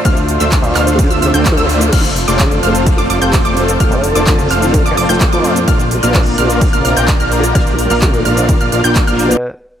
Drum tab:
CC |----------------|x---------------|----------------|----------------|
RD |x---x---x---x---|x---x---x---x---|x---x---x---x---|x---x---x---x---|
HH |xxoxxxoxxxoxxxox|xxoxxxoxxxoxxxox|xxoxxxoxxxoxxxox|xxoxxxoxxxoxxxox|
SH |xx-xxx-xxx-xxx-x|xx-xxx-xxx-xxx-x|xx-xxx-xxx-xxx-x|xx-xxx-xxx-xxx-x|
CP |----x-x-----x---|----x-------x---|----x-------x---|----x-------x---|
BD |o---o---o---o---|o---o---o---o---|o---o---o---o---|o---o---o---o---|

CC |----------------|
RD |x---x---x---x---|
HH |xxoxxxoxxxoxxxox|
SH |xx-xxx-xxx-xxx-x|
CP |----x-------x---|
BD |o---o---o---o---|